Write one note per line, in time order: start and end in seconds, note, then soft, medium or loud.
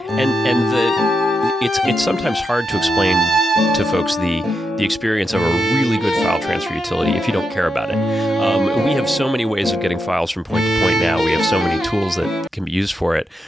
0.02 0.09 F#4 medium
0.07 0.75 A2 medium
0.07 1.83 G4 loud
0.07 0.70 A5 medium
0.75 0.98 A#5 loud
0.96 1.40 E3 medium
0.96 1.41 A3 medium
0.96 1.41 C#4 medium
0.96 1.40 A5 medium
1.41 1.56 A5 medium
1.57 1.64 A5 medium
1.62 1.86 G5 loud
1.83 2.27 C#3 medium
1.83 2.27 A3 medium
1.83 2.28 C#4 medium
1.83 2.39 F4 medium
1.83 2.30 F5 medium
2.28 2.51 G5 medium
2.49 4.45 A5 loud
2.70 3.36 E2 medium
2.70 3.54 E4 medium
3.56 4.00 E3 medium
3.56 4.01 A3 medium
3.56 4.46 D4 medium
3.56 4.01 C#5 medium
4.44 4.88 E3 medium
4.44 4.88 A3 medium
4.44 5.32 C#4 medium
4.44 4.88 C#4 medium
5.30 5.96 A2 medium
5.34 5.94 A4 loud
6.00 6.23 A#4 loud
6.14 6.60 F3 medium
6.14 6.60 A3 medium
6.14 6.61 D4 medium
6.22 6.42 A4 medium
6.44 6.67 G4 medium
6.66 7.11 F4 medium
7.01 7.47 F3 medium
7.01 7.47 A3 medium
7.01 7.47 C#4 medium
7.09 7.32 E4 medium
7.30 7.50 D4 medium
7.53 10.06 C#4 loud
7.91 8.56 A2 medium
8.77 9.21 D3 medium
8.77 9.21 F3 medium
8.77 9.21 A#3 medium
9.63 10.07 F3 medium
9.63 10.07 A#3 medium
9.63 10.08 F4 medium
10.50 11.15 A2 medium
10.54 11.13 A4 loud
11.17 11.40 A#4 loud
11.35 11.79 E3 medium
11.35 11.79 A3 medium
11.35 11.80 C#4 medium
11.35 11.62 A4 medium
11.61 11.83 G4 loud
11.81 12.23 F4 medium
12.21 12.47 E3 medium
12.21 12.47 A3 medium
12.21 12.47 C#4 medium
12.21 12.43 E4 medium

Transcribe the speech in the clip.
and and the it's it's sometimes hard to explain to folks the the experience of a really good file transfer utility if you don't care about it. Um, we have so many ways of getting files from point to point now. We have so many tools that can be used for it.